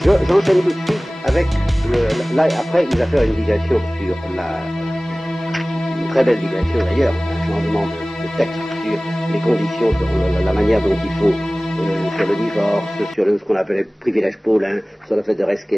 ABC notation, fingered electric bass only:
X:1
M:4/4
L:1/16
Q:"Swing 16ths" 1/4=73
K:Clyd
V:1 name="Fingered electric bass" clef=bass
C,, z4 z C,, G,,,3 z4 E,, G,,, | E,,16 | E,,16 | C,,16 |]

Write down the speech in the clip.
j'enchaîne tout de suite avec là après il va faire une digression sur la une très belle digression d'ailleurs, un changement de, texte sur les conditions, sur la, manière dont il faut, euh, sur le divorce, sur ce qu'on appelle privilège paulin, sur le fait de rester